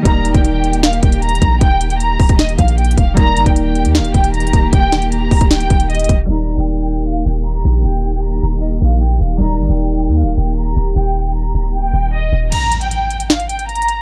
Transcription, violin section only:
X:1
M:4/4
L:1/16
Q:1/4=154
K:Eb
V:1 name="Violin section"
b3 g g4 f2 g2 b4 | g3 g b4 e2 f2 g2 f2 | b3 g g4 f2 g2 b4 | g3 g b4 g4 e2 z2 |
b3 g g4 f2 g2 b4 | g3 g b4 e2 f2 g2 f2 | b3 g g4 f2 g2 b4 | g3 g b4 g4 e2 z2 |
b3 g g4 f2 g2 b4 |]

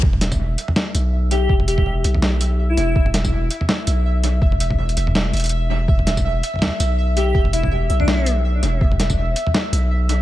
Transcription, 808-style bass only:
X:1
M:4/4
L:1/8
Q:"Swing 16ths" 1/4=164
K:Em
V:1 name="808-style bass" clef=bass
E,,,3 z2 B,,,3 | E,,,3 B,,,4 E,,, | E,,,3 z2 B,,,3 | E,,,3 E,,,2 E,,,3 |
E,,,3 z2 B,,,3 | E,,,3 B,,,4 E,,, | E,,,3 z2 B,,,3 |]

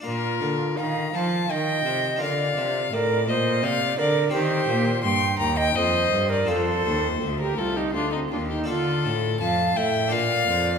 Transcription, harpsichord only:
X:1
M:3/4
L:1/8
Q:1/4=84
K:Bb
V:1 name="Harpsichord"
[DFB]6 | [DFB]6 | [CGB]6 | [CFA]6 |
[K:Dm] [DFA]4 [DFB]2 |]
V:2 name="Harpsichord" clef=bass
B,, D, E, F, E, C, | D, C, A,, B,, C, D, | E, B,, G,, E,, F,, G,, | F,, E,, D,, C,, D,, E,, |
[K:Dm] D, A,, F,, A,, B,, F,, |]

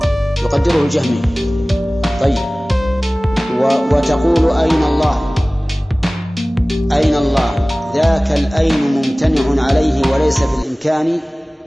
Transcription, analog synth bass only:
X:1
M:4/4
L:1/16
Q:"Swing 16ths" 1/4=90
K:Gm
V:1 name="Analog synth bass" clef=bass
G,,,3 z4 B,,,3 B,,,3 z3 | C,,3 z4 B,,,3 C,,2 C,,2 ^F,,,2 | G,,,3 z4 B,,,3 B,,,3 z3 | C,,3 z4 B,,,3 C,,2 C,,2 ^F,,,2 |]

